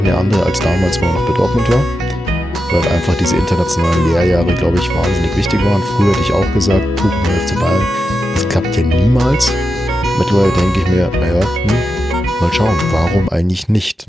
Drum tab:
TB |-x-x-x-x|-x-x-x-x|-x-x-x-x|-x-x-x-x|
CP |-xx---x-|-xx---x-|-xx---x-|-xx---x-|
BD |o---o---|o---o---|o---o--o|----o---|

TB |-x-x-x-x|-x-x-x-x|
CP |-xx---x-|-xx---x-|
BD |o---o---|o---o---|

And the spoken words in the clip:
eine andere als damals, wo er noch bei Dortmund war. Weil einfach diese internationalen Lehrjahre, glaube ich, wahnsinnig wichtig waren. Früher hätte ich auch gesagt, Tuchel beim FC Bayern, das klappt ja niemals. Mittlerweile denke ich mir, naja, hm, mal schauen, warum eigentlich nicht?